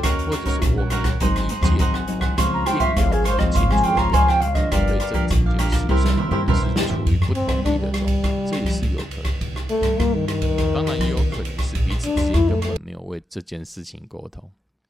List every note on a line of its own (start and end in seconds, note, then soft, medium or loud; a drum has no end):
0.03 0.29 D#2 medium
0.03 0.60 D#3 medium
0.03 0.44 C#4 medium
0.03 0.30 D#4 medium
0.03 0.44 F#4 medium
0.03 0.31 A#4 medium
0.03 0.44 A#4 medium
0.03 0.32 C#5 medium
0.03 0.33 F#5 medium
0.03 kick medium
0.03 cross-stick medium
0.03 closed hi-hat medium
0.19 closed hi-hat soft
0.32 0.45 D#4 medium
0.32 0.46 A#4 soft
0.32 0.46 C#5 medium
0.32 0.46 F#5 medium
0.32 cross-stick medium
0.32 closed hi-hat soft
0.45 0.87 C#4 medium
0.45 0.56 D#4 medium
0.45 0.87 F#4 medium
0.45 0.56 A#4 medium
0.45 0.87 A#4 medium
0.45 0.56 C#5 medium
0.45 0.57 F#5 medium
0.45 kick medium
0.45 closed hi-hat soft
0.62 1.12 A#1 medium
0.62 1.18 A#2 medium
0.62 kick medium
0.62 cross-stick medium
0.62 closed hi-hat medium
0.78 0.90 A#4 soft
0.78 0.91 C#5 soft
0.78 0.91 F#5 soft
0.90 1.09 C#4 medium
0.90 1.05 D#4 medium
0.90 1.09 F#4 medium
0.90 1.05 A#4 medium
0.90 1.09 A#4 medium
0.90 1.04 C#5 medium
0.90 1.03 F#5 medium
0.90 cross-stick medium
0.90 closed hi-hat soft
1.04 1.20 A#4 soft
1.04 1.19 C#5 soft
1.04 1.19 F#5 soft
1.04 kick medium
1.04 cross-stick medium
1.04 closed hi-hat soft
1.20 1.46 G#1 loud
1.20 1.77 G#2 medium
1.20 1.49 F#3 medium
1.20 1.49 C4 medium
1.20 1.48 D#4 medium
1.20 1.49 D#4 medium
1.20 1.49 G#4 medium
1.20 1.50 C5 medium
1.20 1.50 F#5 medium
1.20 kick medium
1.20 closed hi-hat medium
1.36 cross-stick medium
1.36 closed hi-hat soft
1.49 1.62 D#4 soft
1.49 1.63 G#4 medium
1.49 1.63 C5 medium
1.49 1.63 F#5 medium
1.49 closed hi-hat medium
1.61 1.75 D#2 medium
1.61 2.03 F#3 medium
1.61 2.03 C4 medium
1.61 1.73 D#4 medium
1.61 2.03 D#4 medium
1.61 1.74 G#4 medium
1.61 1.74 C5 medium
1.61 1.74 F#5 medium
1.61 kick medium
1.61 cross-stick medium
1.61 closed hi-hat soft
1.79 2.29 G#1 medium
1.79 2.35 D#3 medium
1.79 1.93 D#4 medium
1.79 1.93 G#4 medium
1.79 1.94 C5 medium
1.79 1.93 F#5 medium
1.79 kick medium
1.79 closed hi-hat medium
1.94 2.22 G#4 soft
1.94 2.21 C5 soft
1.94 2.20 F#5 soft
1.94 cross-stick medium
2.07 2.33 F#3 medium
2.07 2.33 C4 medium
2.07 2.33 D#4 medium
2.07 closed hi-hat soft
2.21 2.37 G#4 soft
2.21 2.36 C5 soft
2.21 2.36 F#5 medium
2.21 kick medium
2.21 cross-stick medium
2.37 2.63 C#2 medium
2.37 2.93 C#3 medium
2.37 2.62 F3 medium
2.37 2.62 G#3 medium
2.37 2.63 C4 medium
2.37 2.64 F4 medium
2.37 2.65 C5 medium
2.37 2.66 C#5 medium
2.37 2.66 F5 medium
2.37 kick medium
2.37 cross-stick medium
2.37 closed hi-hat medium
2.54 2.68 A#5 medium
2.65 2.91 F3 soft
2.65 2.92 G#3 medium
2.65 2.92 C4 medium
2.65 2.78 F4 soft
2.65 2.79 C5 medium
2.65 2.79 C#5 medium
2.65 2.79 F5 medium
2.65 2.82 G5 medium
2.65 cross-stick medium
2.65 closed hi-hat soft
2.79 2.90 F4 medium
2.79 2.90 C5 medium
2.79 2.90 C#5 medium
2.79 2.98 E5 medium
2.79 2.90 F5 medium
2.79 kick medium
2.79 closed hi-hat soft
2.96 3.46 G#1 medium
2.96 3.52 G#2 medium
2.96 3.24 F3 medium
2.96 3.24 G#3 medium
2.96 3.24 C4 medium
2.96 3.14 F5 medium
2.96 kick medium
2.96 cross-stick medium
2.96 closed hi-hat medium
3.11 3.27 G#4 medium
3.11 3.23 C5 soft
3.11 3.24 C#5 soft
3.11 3.25 F5 soft
3.11 closed hi-hat soft
3.24 3.39 F4 medium
3.24 3.38 C5 medium
3.24 3.41 C5 medium
3.24 3.38 C#5 medium
3.24 3.37 F5 medium
3.24 cross-stick medium
3.24 closed hi-hat soft
3.38 3.64 F3 medium
3.38 3.64 G#3 medium
3.38 3.64 C4 medium
3.38 3.53 C5 soft
3.38 3.53 C#5 soft
3.38 3.58 D#5 medium
3.38 3.53 F5 medium
3.38 kick medium
3.38 cross-stick medium
3.54 3.80 G#1 loud
3.54 4.11 C#3 medium
3.54 3.81 F4 medium
3.54 3.82 C5 medium
3.54 3.82 C#5 medium
3.54 3.83 F5 medium
3.54 3.73 F5 medium
3.54 kick medium
3.54 closed hi-hat medium
3.70 4.09 F3 medium
3.70 4.09 G#3 medium
3.70 4.09 C4 medium
3.70 3.85 G#5 medium
3.70 cross-stick medium
3.83 3.95 F4 medium
3.83 3.95 C5 medium
3.83 3.96 C#5 medium
3.83 3.96 F5 medium
3.83 3.99 G5 loud
3.83 closed hi-hat soft
3.95 4.09 G#1 medium
3.95 4.07 F4 medium
3.95 4.07 C5 medium
3.95 4.07 C#5 medium
3.95 4.07 F5 medium
3.95 4.15 A#5 loud
3.95 kick medium
3.95 cross-stick medium
4.12 4.63 C#2 medium
4.12 4.69 G#2 medium
4.12 4.41 F3 medium
4.12 4.41 G#3 medium
4.12 4.41 C4 medium
4.12 4.26 F4 medium
4.12 4.27 C5 medium
4.12 4.27 C#5 medium
4.12 4.27 F5 medium
4.12 4.30 G#5 medium
4.12 kick medium
4.12 closed hi-hat medium
4.28 4.55 C5 soft
4.28 4.55 C#5 soft
4.28 4.54 F5 soft
4.28 4.43 G5 medium
4.28 cross-stick medium
4.41 4.56 F5 medium
4.41 closed hi-hat soft
4.55 4.95 F3 medium
4.55 4.95 A#3 medium
4.55 4.96 D4 medium
4.55 4.71 C5 soft
4.55 4.70 C#5 soft
4.55 4.73 D#5 medium
4.55 4.70 F5 medium
4.55 kick medium
4.55 cross-stick medium
4.55 closed hi-hat soft
4.71 4.97 G1 medium
4.71 5.27 G2 medium
4.71 4.99 G4 medium
4.71 5.00 A#4 medium
4.71 5.30 D5 medium
4.71 5.01 D5 medium
4.71 5.01 F5 medium
4.71 kick medium
4.71 cross-stick medium
4.71 closed hi-hat medium
4.87 closed hi-hat soft
5.00 5.13 G4 soft
5.00 5.13 A#4 medium
5.00 5.14 D5 medium
5.00 5.14 F5 medium
5.00 cross-stick medium
5.00 closed hi-hat soft
5.14 5.54 F3 medium
5.14 5.54 A#3 medium
5.14 5.54 D4 medium
5.14 5.24 G4 medium
5.14 5.24 A#4 medium
5.14 5.25 D5 medium
5.14 5.25 F5 medium
5.14 kick medium
5.14 closed hi-hat soft
5.30 5.80 A#1 medium
5.30 5.86 D3 medium
5.30 kick medium
5.30 cross-stick medium
5.30 closed hi-hat medium
5.46 5.58 A#4 soft
5.46 5.59 D5 soft
5.46 5.59 F5 medium
5.58 5.84 F3 medium
5.58 5.84 A#3 medium
5.58 5.84 D4 medium
5.58 5.73 G4 medium
5.58 5.73 A#4 medium
5.58 5.73 D5 medium
5.58 5.72 F5 medium
5.58 cross-stick medium
5.58 closed hi-hat soft
5.72 5.88 A#4 soft
5.72 5.88 D5 soft
5.72 5.87 F5 medium
5.72 kick medium
5.72 cross-stick medium
5.72 closed hi-hat soft
5.89 6.14 C2 loud
5.89 6.45 C3 medium
5.89 6.16 A#3 medium
5.89 6.16 E4 medium
5.89 6.17 E4 medium
5.89 6.17 G4 medium
5.89 6.17 A#4 medium
5.89 6.18 C5 medium
5.89 6.18 E5 medium
5.89 kick medium
5.89 high tom soft
6.04 snare soft
6.17 6.30 E4 medium
6.17 6.31 A#4 medium
6.17 6.31 C5 medium
6.17 6.31 E5 medium
6.17 mid tom medium
6.31 6.44 G2 medium
6.31 6.71 A#3 medium
6.31 6.41 E4 medium
6.31 6.71 E4 medium
6.31 6.72 G4 medium
6.31 6.41 A#4 medium
6.31 6.42 C5 medium
6.31 6.42 E5 medium
6.31 mid tom medium
6.47 6.98 E2 medium
6.47 7.03 G2 medium
6.47 6.61 E4 medium
6.47 6.62 A#4 medium
6.47 6.62 C5 medium
6.47 6.61 E5 medium
6.47 kick medium
6.47 mid tom medium
6.63 6.90 A#4 soft
6.63 6.90 C5 soft
6.63 6.89 E5 medium
6.63 kick medium
6.76 6.94 A#3 medium
6.76 6.94 E4 medium
6.76 6.94 G4 medium
6.76 snare medium
6.90 7.05 A#4 soft
6.90 7.05 C5 medium
6.90 7.04 E5 soft
6.90 floor tom medium
7.06 7.31 F2 medium
7.06 kick medium
7.06 ride soft
7.22 cross-stick medium
7.35 7.62 C4 medium
7.35 ride soft
7.47 7.61 C2 medium
7.47 kick medium
7.47 cross-stick medium
7.47 ride soft
7.65 8.15 C2 medium
7.65 7.78 D4 medium
7.65 kick medium
7.65 cross-stick medium
7.65 ride soft
7.80 7.92 G3 medium
7.92 9.07 G3 medium
7.92 cross-stick medium
7.92 ride soft
8.07 kick medium
8.07 ride soft
8.24 8.61 C2 medium
8.24 kick medium
8.24 cross-stick medium
8.24 ride soft
8.53 cross-stick medium
8.53 ride soft
8.64 8.78 F3 medium
8.64 kick medium
8.64 cross-stick medium
8.64 ride soft
8.83 9.32 C#2 medium
8.83 kick medium
8.83 ride soft
8.98 cross-stick medium
9.11 ride soft
9.25 kick medium
9.25 cross-stick medium
9.25 ride soft
9.41 9.66 C2 medium
9.41 kick medium
9.41 ride soft
9.56 cross-stick medium
9.69 10.00 A3 medium
9.69 ride soft
9.81 9.95 G2 medium
9.81 kick medium
9.81 cross-stick medium
9.81 ride soft
9.99 10.49 G2 medium
9.99 10.16 A#3 medium
9.99 kick medium
9.99 cross-stick medium
9.99 ride soft
10.14 10.27 D#3 medium
10.27 11.41 D#3 medium
10.27 cross-stick medium
10.27 ride soft
10.42 kick medium
10.42 ride soft
10.58 10.96 F2 medium
10.58 kick medium
10.58 cross-stick medium
10.58 ride soft
10.87 cross-stick medium
10.87 ride soft
10.99 11.13 F3 medium
10.99 kick medium
10.99 cross-stick medium
10.99 ride soft
11.17 11.67 B1 medium
11.17 kick medium
11.17 ride soft
11.32 cross-stick medium
11.45 ride soft
11.59 kick medium
11.59 cross-stick medium
11.59 ride soft
11.75 12.00 A#1 medium
11.75 kick medium
11.75 ride medium
11.90 cross-stick medium
12.03 12.35 D4 medium
12.03 ride soft
12.16 12.30 F2 medium
12.16 kick medium
12.16 cross-stick medium
12.16 ride soft
12.34 12.77 F2 medium
12.34 12.51 E4 loud
12.34 kick medium
12.34 cross-stick medium
12.34 ride soft
12.49 12.62 A3 medium
12.62 12.77 A3 medium
12.62 cross-stick medium
12.62 ride soft